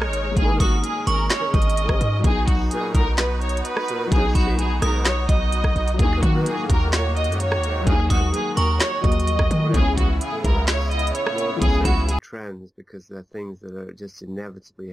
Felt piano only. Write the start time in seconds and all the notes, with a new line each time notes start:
Already playing: G#3 A#3 D#4
0.31 G#3
0.37 A#3
0.42 D#4
2.19 F#3
2.24 B3
2.30 D#4
4.07 F#3
4.12 B3
4.17 D#4
5.94 F#3
5.99 A#3
6.04 D#4
7.81 F#3
7.87 A#3
7.92 D#4
9.01 F#3 A#3
9.07 F#4
9.69 E3
9.74 B3
9.79 C#4
11.56 E3
11.62 B3
11.67 C#4